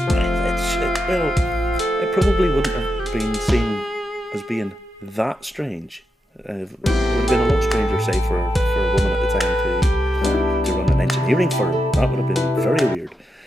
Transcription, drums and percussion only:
0, 0, Header, 1, 2, 480
1, 0, Start_track
1, 0, Key_signature, 0, "minor"
1, 0, Tempo, 845070
1, 59, Time_signature, 4, 2, 24, 8
1, 7354, End_track
2, 0, Start_track
2, 0, Title_t, "Drums"
2, 56, Note_on_c, 9, 42, 70
2, 58, Note_on_c, 9, 36, 106
2, 113, Note_off_c, 9, 42, 0
2, 115, Note_off_c, 9, 36, 0
2, 542, Note_on_c, 9, 26, 107
2, 542, Note_on_c, 9, 42, 63
2, 599, Note_off_c, 9, 26, 0
2, 599, Note_off_c, 9, 42, 0
2, 777, Note_on_c, 9, 42, 65
2, 778, Note_on_c, 9, 36, 84
2, 833, Note_off_c, 9, 42, 0
2, 834, Note_off_c, 9, 36, 0
2, 1018, Note_on_c, 9, 42, 72
2, 1075, Note_off_c, 9, 42, 0
2, 1258, Note_on_c, 9, 36, 91
2, 1260, Note_on_c, 9, 42, 74
2, 1315, Note_off_c, 9, 36, 0
2, 1317, Note_off_c, 9, 42, 0
2, 1502, Note_on_c, 9, 26, 107
2, 1506, Note_on_c, 9, 42, 67
2, 1559, Note_off_c, 9, 26, 0
2, 1563, Note_off_c, 9, 42, 0
2, 1738, Note_on_c, 9, 42, 44
2, 1795, Note_off_c, 9, 42, 0
2, 1819, Note_on_c, 9, 42, 61
2, 1875, Note_off_c, 9, 42, 0
2, 1899, Note_on_c, 9, 42, 68
2, 1955, Note_off_c, 9, 42, 0
2, 1979, Note_on_c, 9, 36, 113
2, 1983, Note_on_c, 9, 38, 90
2, 2036, Note_off_c, 9, 36, 0
2, 2040, Note_off_c, 9, 38, 0
2, 3897, Note_on_c, 9, 42, 73
2, 3898, Note_on_c, 9, 36, 103
2, 3898, Note_on_c, 9, 49, 100
2, 3954, Note_off_c, 9, 42, 0
2, 3955, Note_off_c, 9, 36, 0
2, 3955, Note_off_c, 9, 49, 0
2, 4134, Note_on_c, 9, 42, 73
2, 4191, Note_off_c, 9, 42, 0
2, 4258, Note_on_c, 9, 36, 85
2, 4315, Note_off_c, 9, 36, 0
2, 4382, Note_on_c, 9, 26, 111
2, 4382, Note_on_c, 9, 42, 65
2, 4439, Note_off_c, 9, 26, 0
2, 4439, Note_off_c, 9, 42, 0
2, 4617, Note_on_c, 9, 42, 70
2, 4674, Note_off_c, 9, 42, 0
2, 4859, Note_on_c, 9, 42, 73
2, 4860, Note_on_c, 9, 36, 90
2, 4916, Note_off_c, 9, 36, 0
2, 4916, Note_off_c, 9, 42, 0
2, 5098, Note_on_c, 9, 36, 89
2, 5100, Note_on_c, 9, 42, 69
2, 5155, Note_off_c, 9, 36, 0
2, 5157, Note_off_c, 9, 42, 0
2, 5342, Note_on_c, 9, 26, 116
2, 5346, Note_on_c, 9, 42, 68
2, 5399, Note_off_c, 9, 26, 0
2, 5402, Note_off_c, 9, 42, 0
2, 5579, Note_on_c, 9, 36, 92
2, 5583, Note_on_c, 9, 42, 78
2, 5636, Note_off_c, 9, 36, 0
2, 5639, Note_off_c, 9, 42, 0
2, 5819, Note_on_c, 9, 42, 75
2, 5876, Note_off_c, 9, 42, 0
2, 6056, Note_on_c, 9, 42, 71
2, 6112, Note_off_c, 9, 42, 0
2, 6179, Note_on_c, 9, 36, 90
2, 6236, Note_off_c, 9, 36, 0
2, 6304, Note_on_c, 9, 26, 115
2, 6304, Note_on_c, 9, 42, 63
2, 6360, Note_off_c, 9, 42, 0
2, 6361, Note_off_c, 9, 26, 0
2, 6538, Note_on_c, 9, 42, 72
2, 6595, Note_off_c, 9, 42, 0
2, 6779, Note_on_c, 9, 42, 73
2, 6780, Note_on_c, 9, 36, 89
2, 6836, Note_off_c, 9, 42, 0
2, 6837, Note_off_c, 9, 36, 0
2, 7020, Note_on_c, 9, 42, 71
2, 7077, Note_off_c, 9, 42, 0
2, 7262, Note_on_c, 9, 26, 115
2, 7266, Note_on_c, 9, 42, 64
2, 7319, Note_off_c, 9, 26, 0
2, 7323, Note_off_c, 9, 42, 0
2, 7354, End_track
0, 0, End_of_file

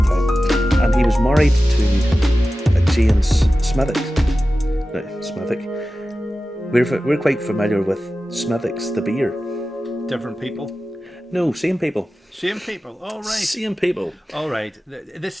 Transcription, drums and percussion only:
0, 0, Header, 1, 2, 480
1, 0, Start_track
1, 0, Key_signature, -5, "minor"
1, 0, Tempo, 431655
1, 1519, Time_signature, 4, 2, 24, 8
1, 16592, End_track
2, 0, Start_track
2, 0, Title_t, "Drums"
2, 77, Note_on_c, 9, 42, 73
2, 188, Note_off_c, 9, 42, 0
2, 318, Note_on_c, 9, 42, 44
2, 398, Note_off_c, 9, 42, 0
2, 398, Note_on_c, 9, 42, 59
2, 478, Note_off_c, 9, 42, 0
2, 478, Note_on_c, 9, 42, 74
2, 559, Note_off_c, 9, 42, 0
2, 559, Note_on_c, 9, 37, 72
2, 559, Note_on_c, 9, 38, 122
2, 559, Note_on_c, 9, 42, 90
2, 563, Note_on_c, 9, 39, 102
2, 670, Note_off_c, 9, 37, 0
2, 670, Note_off_c, 9, 38, 0
2, 671, Note_off_c, 9, 42, 0
2, 675, Note_off_c, 9, 39, 0
2, 796, Note_on_c, 9, 42, 72
2, 797, Note_on_c, 9, 38, 107
2, 799, Note_on_c, 9, 36, 111
2, 802, Note_on_c, 9, 39, 85
2, 907, Note_off_c, 9, 42, 0
2, 908, Note_off_c, 9, 38, 0
2, 910, Note_off_c, 9, 36, 0
2, 913, Note_off_c, 9, 39, 0
2, 1036, Note_on_c, 9, 42, 89
2, 1148, Note_off_c, 9, 42, 0
2, 1159, Note_on_c, 9, 37, 96
2, 1270, Note_off_c, 9, 37, 0
2, 1280, Note_on_c, 9, 42, 77
2, 1391, Note_off_c, 9, 42, 0
2, 1519, Note_on_c, 9, 36, 123
2, 1519, Note_on_c, 9, 42, 72
2, 1519, Note_on_c, 9, 49, 90
2, 1630, Note_off_c, 9, 36, 0
2, 1630, Note_off_c, 9, 42, 0
2, 1630, Note_off_c, 9, 49, 0
2, 1759, Note_on_c, 9, 42, 61
2, 1870, Note_off_c, 9, 42, 0
2, 1999, Note_on_c, 9, 42, 80
2, 2110, Note_off_c, 9, 42, 0
2, 2238, Note_on_c, 9, 42, 74
2, 2349, Note_off_c, 9, 42, 0
2, 2359, Note_on_c, 9, 36, 95
2, 2470, Note_off_c, 9, 36, 0
2, 2480, Note_on_c, 9, 38, 117
2, 2481, Note_on_c, 9, 42, 88
2, 2485, Note_on_c, 9, 39, 96
2, 2591, Note_off_c, 9, 38, 0
2, 2592, Note_off_c, 9, 42, 0
2, 2596, Note_off_c, 9, 39, 0
2, 2720, Note_on_c, 9, 42, 42
2, 2799, Note_off_c, 9, 42, 0
2, 2799, Note_on_c, 9, 42, 56
2, 2879, Note_off_c, 9, 42, 0
2, 2879, Note_on_c, 9, 42, 70
2, 2957, Note_off_c, 9, 42, 0
2, 2957, Note_on_c, 9, 42, 78
2, 2959, Note_on_c, 9, 36, 101
2, 3068, Note_off_c, 9, 42, 0
2, 3071, Note_off_c, 9, 36, 0
2, 3199, Note_on_c, 9, 42, 59
2, 3200, Note_on_c, 9, 36, 95
2, 3200, Note_on_c, 9, 38, 105
2, 3204, Note_on_c, 9, 39, 83
2, 3280, Note_off_c, 9, 42, 0
2, 3280, Note_on_c, 9, 42, 59
2, 3311, Note_off_c, 9, 38, 0
2, 3312, Note_off_c, 9, 36, 0
2, 3315, Note_off_c, 9, 39, 0
2, 3360, Note_off_c, 9, 42, 0
2, 3360, Note_on_c, 9, 42, 57
2, 3439, Note_off_c, 9, 42, 0
2, 3439, Note_on_c, 9, 36, 120
2, 3439, Note_on_c, 9, 42, 72
2, 3550, Note_off_c, 9, 36, 0
2, 3550, Note_off_c, 9, 42, 0
2, 3679, Note_on_c, 9, 42, 61
2, 3680, Note_on_c, 9, 36, 86
2, 3790, Note_off_c, 9, 42, 0
2, 3791, Note_off_c, 9, 36, 0
2, 3799, Note_on_c, 9, 36, 91
2, 3910, Note_off_c, 9, 36, 0
2, 3919, Note_on_c, 9, 42, 45
2, 3998, Note_off_c, 9, 42, 0
2, 3998, Note_on_c, 9, 42, 61
2, 4079, Note_off_c, 9, 42, 0
2, 4079, Note_on_c, 9, 42, 76
2, 4159, Note_off_c, 9, 42, 0
2, 4159, Note_on_c, 9, 42, 42
2, 4239, Note_off_c, 9, 42, 0
2, 4239, Note_on_c, 9, 42, 55
2, 4319, Note_off_c, 9, 42, 0
2, 4319, Note_on_c, 9, 42, 66
2, 4400, Note_off_c, 9, 42, 0
2, 4400, Note_on_c, 9, 38, 121
2, 4400, Note_on_c, 9, 42, 85
2, 4404, Note_on_c, 9, 39, 93
2, 4511, Note_off_c, 9, 38, 0
2, 4511, Note_off_c, 9, 42, 0
2, 4515, Note_off_c, 9, 39, 0
2, 4637, Note_on_c, 9, 42, 68
2, 4638, Note_on_c, 9, 38, 100
2, 4639, Note_on_c, 9, 36, 105
2, 4643, Note_on_c, 9, 39, 82
2, 4748, Note_off_c, 9, 42, 0
2, 4749, Note_off_c, 9, 38, 0
2, 4750, Note_off_c, 9, 36, 0
2, 4754, Note_off_c, 9, 39, 0
2, 4760, Note_on_c, 9, 38, 69
2, 4871, Note_off_c, 9, 38, 0
2, 4877, Note_on_c, 9, 42, 87
2, 4988, Note_off_c, 9, 42, 0
2, 5120, Note_on_c, 9, 42, 74
2, 5231, Note_off_c, 9, 42, 0
2, 16592, End_track
0, 0, End_of_file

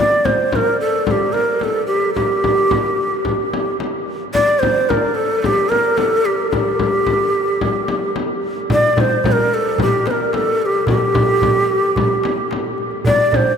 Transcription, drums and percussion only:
0, 0, Header, 1, 3, 480
1, 0, Start_track
1, 0, Tempo, 544465
1, 1913, Time_signature, 4, 2, 24, 8
1, 11967, End_track
2, 0, Start_track
2, 0, Title_t, "Darbuka"
2, 7669, Note_on_c, 9, 64, 77
2, 7757, Note_off_c, 9, 64, 0
2, 7907, Note_on_c, 9, 64, 80
2, 7995, Note_off_c, 9, 64, 0
2, 8147, Note_on_c, 9, 64, 80
2, 8235, Note_off_c, 9, 64, 0
2, 8625, Note_on_c, 9, 64, 84
2, 8714, Note_off_c, 9, 64, 0
2, 8866, Note_on_c, 9, 63, 62
2, 8954, Note_off_c, 9, 63, 0
2, 9107, Note_on_c, 9, 63, 59
2, 9195, Note_off_c, 9, 63, 0
2, 9232, Note_on_c, 9, 62, 21
2, 9320, Note_off_c, 9, 62, 0
2, 9347, Note_on_c, 9, 62, 22
2, 9435, Note_off_c, 9, 62, 0
2, 9462, Note_on_c, 9, 62, 23
2, 9551, Note_off_c, 9, 62, 0
2, 9581, Note_on_c, 9, 64, 86
2, 9669, Note_off_c, 9, 64, 0
2, 9825, Note_on_c, 9, 64, 85
2, 9914, Note_off_c, 9, 64, 0
2, 10065, Note_on_c, 9, 64, 76
2, 10153, Note_off_c, 9, 64, 0
2, 10545, Note_on_c, 9, 64, 75
2, 10633, Note_off_c, 9, 64, 0
2, 10787, Note_on_c, 9, 63, 64
2, 10875, Note_off_c, 9, 63, 0
2, 11028, Note_on_c, 9, 63, 61
2, 11116, Note_off_c, 9, 63, 0
2, 11147, Note_on_c, 9, 62, 26
2, 11235, Note_off_c, 9, 62, 0
2, 11265, Note_on_c, 9, 62, 29
2, 11354, Note_off_c, 9, 62, 0
2, 11382, Note_on_c, 9, 62, 27
2, 11470, Note_off_c, 9, 62, 0
2, 11501, Note_on_c, 9, 64, 71
2, 11589, Note_off_c, 9, 64, 0
2, 11748, Note_on_c, 9, 64, 75
2, 11836, Note_off_c, 9, 64, 0
2, 11967, End_track
3, 0, Start_track
3, 0, Title_t, "Frame drum"
3, 223, Note_on_c, 9, 64, 82
3, 311, Note_off_c, 9, 64, 0
3, 462, Note_on_c, 9, 64, 87
3, 551, Note_off_c, 9, 64, 0
3, 941, Note_on_c, 9, 64, 78
3, 1029, Note_off_c, 9, 64, 0
3, 1184, Note_on_c, 9, 64, 54
3, 1272, Note_off_c, 9, 64, 0
3, 1421, Note_on_c, 9, 64, 56
3, 1509, Note_off_c, 9, 64, 0
3, 1909, Note_on_c, 9, 64, 67
3, 1997, Note_off_c, 9, 64, 0
3, 2150, Note_on_c, 9, 64, 69
3, 2238, Note_off_c, 9, 64, 0
3, 2389, Note_on_c, 9, 64, 75
3, 2477, Note_off_c, 9, 64, 0
3, 2864, Note_on_c, 9, 64, 74
3, 2952, Note_off_c, 9, 64, 0
3, 3116, Note_on_c, 9, 64, 60
3, 3204, Note_off_c, 9, 64, 0
3, 3351, Note_on_c, 9, 64, 58
3, 3439, Note_off_c, 9, 64, 0
3, 3832, Note_on_c, 9, 64, 67
3, 3921, Note_off_c, 9, 64, 0
3, 4079, Note_on_c, 9, 64, 72
3, 4167, Note_off_c, 9, 64, 0
3, 4321, Note_on_c, 9, 64, 80
3, 4409, Note_off_c, 9, 64, 0
3, 4796, Note_on_c, 9, 64, 76
3, 4884, Note_off_c, 9, 64, 0
3, 5039, Note_on_c, 9, 64, 64
3, 5128, Note_off_c, 9, 64, 0
3, 5269, Note_on_c, 9, 64, 64
3, 5357, Note_off_c, 9, 64, 0
3, 5752, Note_on_c, 9, 64, 72
3, 5840, Note_off_c, 9, 64, 0
3, 5989, Note_on_c, 9, 64, 72
3, 6078, Note_off_c, 9, 64, 0
3, 6228, Note_on_c, 9, 64, 81
3, 6316, Note_off_c, 9, 64, 0
3, 6712, Note_on_c, 9, 64, 74
3, 6800, Note_off_c, 9, 64, 0
3, 6950, Note_on_c, 9, 64, 66
3, 7038, Note_off_c, 9, 64, 0
3, 7192, Note_on_c, 9, 64, 61
3, 7280, Note_off_c, 9, 64, 0
3, 7670, Note_on_c, 9, 64, 78
3, 7758, Note_off_c, 9, 64, 0
3, 7914, Note_on_c, 9, 64, 79
3, 8002, Note_off_c, 9, 64, 0
3, 8158, Note_on_c, 9, 64, 87
3, 8246, Note_off_c, 9, 64, 0
3, 8636, Note_on_c, 9, 64, 81
3, 8724, Note_off_c, 9, 64, 0
3, 8876, Note_on_c, 9, 64, 62
3, 8965, Note_off_c, 9, 64, 0
3, 9116, Note_on_c, 9, 64, 63
3, 9204, Note_off_c, 9, 64, 0
3, 9593, Note_on_c, 9, 64, 76
3, 9681, Note_off_c, 9, 64, 0
3, 9830, Note_on_c, 9, 64, 83
3, 9918, Note_off_c, 9, 64, 0
3, 10075, Note_on_c, 9, 64, 83
3, 10163, Note_off_c, 9, 64, 0
3, 10555, Note_on_c, 9, 64, 78
3, 10643, Note_off_c, 9, 64, 0
3, 10801, Note_on_c, 9, 64, 63
3, 10889, Note_off_c, 9, 64, 0
3, 11042, Note_on_c, 9, 64, 64
3, 11131, Note_off_c, 9, 64, 0
3, 11523, Note_on_c, 9, 64, 77
3, 11612, Note_off_c, 9, 64, 0
3, 11760, Note_on_c, 9, 64, 80
3, 11848, Note_off_c, 9, 64, 0
3, 11967, End_track
0, 0, End_of_file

